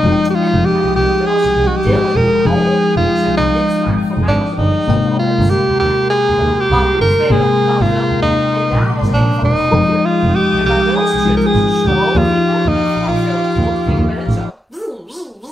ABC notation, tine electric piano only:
X:1
M:4/4
L:1/8
Q:"Swing 16ths" 1/4=99
K:Fdor
V:1 name="Tine electric piano"
[F,A,E_G=g]8 | [F,A,Eg]8 | [C,A,B,g]8 | [C,A,B,B]8 |
[F,A,Eg]4- [F,A,Eg] [F,A,EF]3 | [F,EGd]8 |]